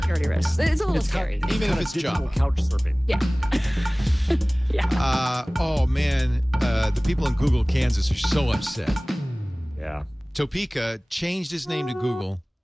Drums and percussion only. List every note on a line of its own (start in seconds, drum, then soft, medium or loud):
0.02 closed hi-hat medium
0.02 low woodblock medium
0.15 closed hi-hat medium
0.24 closed hi-hat medium
0.24 low conga medium
0.36 high conga medium
0.45 closed hi-hat medium
0.45 low woodblock medium
0.59 low conga medium
0.66 kick loud
0.66 closed hi-hat medium
0.88 high conga medium
1.01 closed hi-hat medium
1.09 closed hi-hat medium
1.43 high conga medium
1.43 low woodblock medium
1.51 snare loud
1.51 closed hi-hat medium
1.72 snare medium
1.72 closed hi-hat medium
1.72 low conga medium
1.72 low woodblock medium
1.85 closed hi-hat soft
1.85 low woodblock soft
1.94 closed hi-hat medium
2.07 high conga medium
2.15 kick medium
2.15 closed hi-hat medium
2.15 low woodblock medium
2.36 kick loud
2.36 closed hi-hat medium
2.58 high conga medium
2.71 closed hi-hat medium
2.79 closed hi-hat medium
3.13 high conga medium
3.13 low conga medium
3.13 low woodblock medium
3.22 snare loud
3.22 closed hi-hat medium
3.34 high bongo soft
3.43 closed hi-hat soft
3.43 low woodblock medium
3.55 closed hi-hat soft
3.55 high bongo soft
3.64 closed hi-hat medium
3.64 low conga medium
3.77 high conga medium
3.85 open hi-hat medium
3.85 low woodblock medium
3.99 low conga medium
4.07 kick loud
4.07 closed hi-hat medium
4.28 high conga medium
4.41 closed hi-hat soft
4.41 high bongo medium
4.49 closed hi-hat medium
4.84 high conga medium
4.84 low woodblock medium
4.91 snare loud
4.91 closed hi-hat medium
4.91 high bongo medium
5.13 snare medium
5.13 closed hi-hat soft
5.13 low conga medium
5.13 low woodblock medium
5.26 closed hi-hat medium
5.26 low woodblock medium
5.34 closed hi-hat medium
5.47 high conga medium
5.56 kick medium
5.56 open hi-hat medium
5.56 low woodblock medium
5.68 high bongo soft
5.77 kick loud
5.77 closed hi-hat medium
5.98 high conga medium
6.11 closed hi-hat medium
6.19 closed hi-hat medium
6.53 high conga medium
6.53 low conga medium
6.53 low woodblock medium
6.62 snare loud
6.62 closed hi-hat medium
6.76 high bongo soft
6.83 closed hi-hat soft
6.83 low woodblock medium
6.96 closed hi-hat medium
6.96 high bongo soft
7.04 closed hi-hat medium
7.04 low conga medium
7.18 high conga medium
7.26 open hi-hat medium
7.26 low woodblock medium
7.40 low conga medium
7.47 kick loud
7.47 closed hi-hat medium
7.68 high conga medium
7.81 closed hi-hat medium
7.81 high bongo medium
7.90 closed hi-hat medium
8.11 kick medium
8.24 high conga medium
8.24 low woodblock medium
8.32 snare loud
8.32 closed hi-hat medium
8.32 high bongo medium
8.54 snare medium
8.54 closed hi-hat medium
8.54 low conga medium
8.54 low woodblock medium
8.67 closed hi-hat medium
8.67 low woodblock soft
8.75 closed hi-hat medium
8.88 snare medium
8.88 high conga medium
8.88 low conga medium
8.96 open hi-hat loud
8.96 low woodblock medium
9.09 snare medium
9.09 high bongo soft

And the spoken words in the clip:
security risks. Yeah. It's a little It's kind- scary. it's Even if it's digital Java. couch surfing. Yeah. yeah. Yeah. Uh, oh man, uh, the people in Google Kansas are so upset. Yeah. Topeka changed its name to Google.